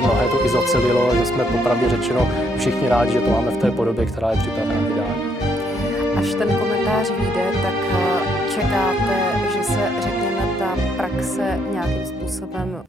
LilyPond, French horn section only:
\new Staff \with { instrumentName = "French horn section" } { \time 6/8 \key g \phrygian \tempo 4. = 56 << { f'2. | g'2~ g'8 r8 | bes'2.~ | bes'2. |
f'2. | ees'2~ ees'8 r8 | } \\ { c'2.~ | c'2~ c'8 r8 | bes2.~ | bes2. |
c'2.~ | c'2~ c'8 r8 | } >> }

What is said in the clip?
mnohé to i zocelilo, že jsme popravdě řečeno všichni rádi, že to máme v té podobě, která je připravena k vydání. Až ten komentář vyjde, tak eh, čekáte, že se, řekněme, ta praxe nějakým způsobem